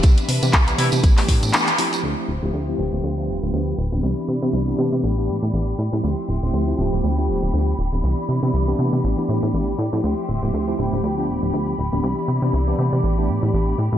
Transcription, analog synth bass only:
X:1
M:4/4
L:1/16
Q:"Swing 16ths" 1/4=120
K:Ddor
V:1 name="Analog synth bass" clef=bass
C,, z C, C, C,,2 C, C, A,,,2 A,, A,, z4 | D,, z D,,, D,,, D,,2 D,,, D,,, D,,2 D,,, D,,, D,,2 D,,, D,,, | C,, z C, C, C,,2 C, C, A,,,2 A,, A,, A,,,2 A,, A,, | D,, z D,,, D,,, D,,2 D,,, D,,, D,,2 D,,, D,,, D,,2 D,,, D,,, |
C,, z C, C, C,,2 C, C, A,,, z A,, A,, A,,,2 A,, A,, | D,, z D,,, D,,, D,,2 D,,, D,,, D,,2 D,,, D,,, D,,2 D,,, D,,, | C,, z C, C, C,,2 C, C, A,,,2 A,, A,, A,,,2 A,, A,, |]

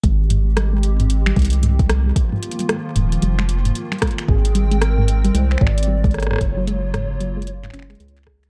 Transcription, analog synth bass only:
X:1
M:4/4
L:1/8
Q:"Swing 16ths" 1/4=113
K:Eb
V:1 name="Analog synth bass" clef=bass
A,,,4- A,,, C,,3 | z3 E,,, F,,,2 z2 | A,,,4 C,, A,,,3 | _G,,,4- G,,, G,,, _D,,2 |]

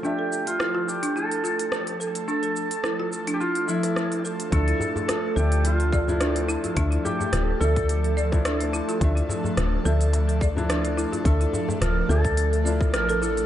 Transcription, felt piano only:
X:1
M:4/4
L:1/16
Q:"Swing 16ths" 1/4=107
K:Dm
V:1 name="Felt piano"
[F,De]16- | [F,De]16 | [F,DE]6 [F,De]4- [F,De] [F,DE] z4 | [F,De]6 [F,De]4- [F,De] [F,DE] z4 |
[F,De]6 [F,De]4- [F,De] [F,DE] z4 | [F,De]6 [F,De]4 [F,DE]6 |]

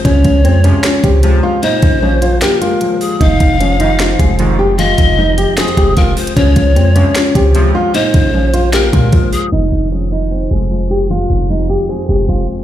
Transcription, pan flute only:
X:1
M:4/4
L:1/8
Q:1/4=152
K:Fm
V:1 name="Pan flute"
d6 z2 | c4 B3 A | f6 z2 | e4 A2 B c |
d6 z2 | c4 B3 A | z8 | z8 |]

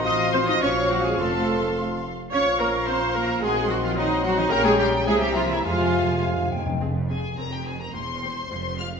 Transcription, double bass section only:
X:1
M:2/4
L:1/8
Q:1/4=106
K:Bbm
V:1 name="Double bass section" clef=bass
=A,,,2 B,,,2 | F,,,3 z | B,,,4 | B,,,4 |
[K:Fm] B,,,2 C,,2 | F,,3 z | F,,,2 F,,,2 | =E,,,2 F,,,2 |]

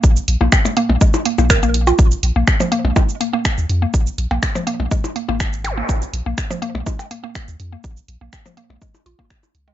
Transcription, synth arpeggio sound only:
X:1
M:4/4
L:1/16
Q:1/4=123
K:Bbm
V:1 name="Synth arpeggio sound"
z3 B, z2 B, z A, z B, B, B B, z F | z3 B, z F, B, z A, z B, B, z3 B, | z3 B, z F, B, z A, z B, B, z3 B, | z3 B, z F, B, z A, z B, B, z3 B, |
z3 B, z F, B, z A, z F B, z3 A, |]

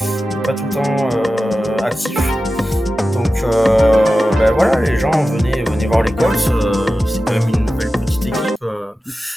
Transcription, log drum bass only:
X:1
M:4/4
L:1/16
Q:1/4=112
K:Gdor
V:1 name="Log drum bass" clef=bass
z16 | G,,,3 G,,,3 G,,2 G,,, B,,,2 G,,, z4 | D,,3 D,,3 D,3 z D,,2 D,,2 B,,, A,,, | B,,,3 B,,,3 B,,2 B,,, C,,2 B,,, z4 |]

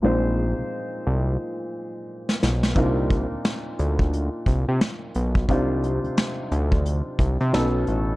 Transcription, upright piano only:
X:1
M:4/4
L:1/8
Q:"Swing 16ths" 1/4=88
K:Cm
V:1 name="Upright piano"
[B,,A,CEc]8 | [B,,CDEFB]8 | [C,CDEFc]6 [=B,,=B,^C^D=A]2 |]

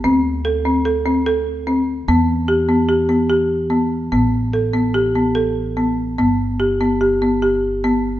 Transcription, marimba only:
X:1
M:5/4
L:1/8
Q:1/4=146
K:Am
V:1 name="Marimba"
C2 A C A C A2 C2 | B,2 G B, G B, G2 B,2 | B,2 A B, G B, A2 B,2 | B,2 G B, G B, G2 B,2 |]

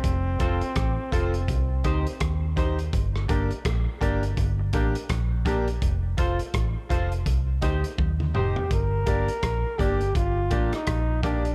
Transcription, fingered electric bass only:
X:1
M:4/4
L:1/16
Q:"Swing 16ths" 1/4=83
K:Gm
V:1 name="Fingered electric bass" clef=bass
F,,,2 F,,, z A,,, z F,,,2 C,,2 D,, z E,,4 | G,,,2 G,,, z B,,, z G,,,2 G,,,2 A,,, z B,,,4 | F,,,2 F,,, z A,,, z F,,,2 C,,2 D,, z E,,2 F,,, z | G,,,2 G,,, z B,,, z G,,,2 G,,,2 A,,, z B,,,4 |]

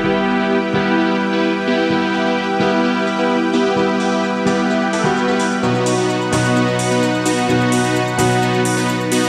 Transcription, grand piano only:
X:1
M:4/4
L:1/16
Q:1/4=129
K:Em
V:1 name="Grand piano"
[G,B,EG]6 [G,B,EG]8- [G,B,EG]2 | [G,B,EG]6 [G,B,EG]8- [G,B,EG]2 | [G,B,EG]6 [G,B,EG]4- [G,B,EG] [G,B,EG]4- [G,B,EG] | [B,,F,B,^DF]6 [B,,F,B,DF]8- [B,,F,B,DF]2 |
[B,,F,B,^DF]6 [B,,F,B,DF]8- [B,,F,B,DF]2 |]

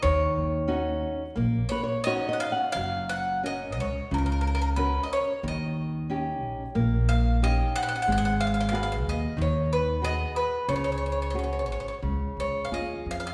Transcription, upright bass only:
X:1
M:4/4
L:1/8
Q:1/4=90
K:Ebm
V:1 name="Upright bass" clef=bass
E,, E,,3 B,,, z3 | [K:F#] F,,,3 C,, C,,4 | D,,3 A,,, A,,,4 | G,,,3 D,, D,,4 |
C,,3 G,,, C,, C,, D,, E,, |]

